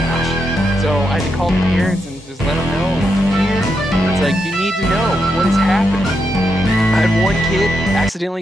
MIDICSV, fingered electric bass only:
0, 0, Header, 1, 2, 480
1, 0, Start_track
1, 0, Key_signature, 1, "minor"
1, 0, Tempo, 608519
1, 1888, Time_signature, 4, 2, 24, 8
1, 6383, End_track
2, 0, Start_track
2, 0, Title_t, "Fingered electric bass"
2, 0, Program_c, 0, 33
2, 0, Note_on_c, 0, 28, 94
2, 417, Note_off_c, 0, 28, 0
2, 447, Note_on_c, 0, 31, 95
2, 896, Note_off_c, 0, 31, 0
2, 938, Note_on_c, 0, 28, 83
2, 1157, Note_off_c, 0, 28, 0
2, 1177, Note_on_c, 0, 30, 99
2, 1396, Note_off_c, 0, 30, 0
2, 1896, Note_on_c, 0, 28, 102
2, 2341, Note_off_c, 0, 28, 0
2, 2380, Note_on_c, 0, 31, 96
2, 2823, Note_off_c, 0, 31, 0
2, 2852, Note_on_c, 0, 28, 89
2, 3074, Note_off_c, 0, 28, 0
2, 3094, Note_on_c, 0, 30, 102
2, 3315, Note_off_c, 0, 30, 0
2, 3808, Note_on_c, 0, 28, 97
2, 4257, Note_off_c, 0, 28, 0
2, 4286, Note_on_c, 0, 31, 96
2, 4736, Note_off_c, 0, 31, 0
2, 4774, Note_on_c, 0, 28, 80
2, 4994, Note_off_c, 0, 28, 0
2, 5007, Note_on_c, 0, 30, 90
2, 5230, Note_off_c, 0, 30, 0
2, 5254, Note_on_c, 0, 33, 96
2, 5698, Note_off_c, 0, 33, 0
2, 5732, Note_on_c, 0, 28, 96
2, 6177, Note_off_c, 0, 28, 0
2, 6207, Note_on_c, 0, 31, 97
2, 6383, Note_off_c, 0, 31, 0
2, 6383, End_track
0, 0, End_of_file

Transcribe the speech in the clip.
gosh. So I had to call the parents and just let them know, and it's weird. But it's like, you need to know what is happening. I had one kid accidentally